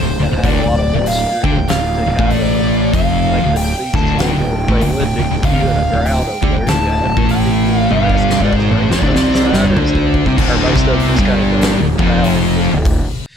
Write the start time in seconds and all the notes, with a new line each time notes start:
Already playing: C5
0.00 D1 D2
0.19 D1 D2
0.31 D1 D2
0.39 C5
0.43 D1 D2 D3 D5, kick, open hi-hat
0.63 D1 D2
0.94 D1 D2
1.06 F5, open hi-hat
1.44 D2 D3 D4 G5, kick
1.57 D1 D2
1.68 D1 D2 F5, snare, open hi-hat
2.06 D1 D2
2.19 A1 A2 A3, kick
2.31 D5, open hi-hat
2.93 F1 F2 F3 F5, kick, open hi-hat
3.44 D1 D2
3.56 G5, open hi-hat
3.93 D1 D2 D3 A5, kick
4.18 G5, snare, open hi-hat
4.37 D1 D2
4.68 A1 A2 A3, kick
4.81 D1 D2 G5, open hi-hat
4.99 D1 D2
5.18 D1 D2
5.31 D1 D2
5.42 D1 D2 D3 F5, kick, open hi-hat
5.61 D1 D2
5.93 D1 D2
6.05 G5, open hi-hat
6.42 D2 D3 D4, kick
6.54 D1 D2
6.67 D1 D2 A5, snare, open hi-hat
7.05 D1 D2
7.17 A1 A2 A3, kick
7.29 G5, open hi-hat
7.79 F5
7.91 G1 G2 G3 F5, high tom
8.09 kick
8.30 snare
8.40 G#1 G#2 G#3 D5, kick
8.53 C5, kick
8.71 A1 A2 A3, mid tom
8.90 F1 F2 F3 D5, snare
9.02 D1 D2 D3, kick
9.14 C2 C3 C4, snare
9.35 snare
9.52 G1 G2 G3, snare
9.64 mid tom
9.74 D2 D3 D4 C5, floor tom
9.95 kick
10.14 kick
10.25 C2 C3 C4, kick
10.38 D1 D2 D3, kick, crash
10.75 C2 C3 C4, kick
11.00 open hi-hat
11.18 G1 G2 G3, kick
11.61 snare, open hi-hat
11.80 D1 D2
11.99 F1 F2 F3, kick
12.24 open hi-hat
12.73 D1 D2
12.85 kick, open hi-hat